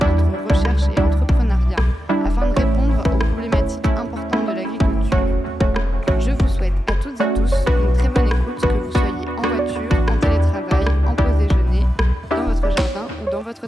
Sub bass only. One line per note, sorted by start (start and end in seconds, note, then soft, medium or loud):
0.01 0.27 E2 loud
0.50 0.88 C#2 medium
0.97 1.23 D2 medium
1.29 1.69 B1 medium
1.78 1.90 B1 medium
2.25 2.51 E1 medium
2.57 2.97 A1 loud
3.05 3.32 A1 loud
3.52 3.66 G1 loud
4.80 5.06 G1 medium
5.12 5.38 F#1 loud
5.60 5.99 E1 medium
6.08 6.34 A1 medium
6.40 6.80 F#1 medium
6.88 7.01 F#1 medium
7.35 7.62 F#1 loud
7.67 8.07 B1 loud
8.16 8.42 B1 loud
8.63 8.77 A1 loud
9.91 10.17 A1 loud
10.23 10.49 E2 loud
10.71 11.10 C#2 medium
11.18 11.45 D2 medium
11.50 11.90 B1 medium
11.99 12.11 B1 medium
12.46 12.72 E1 medium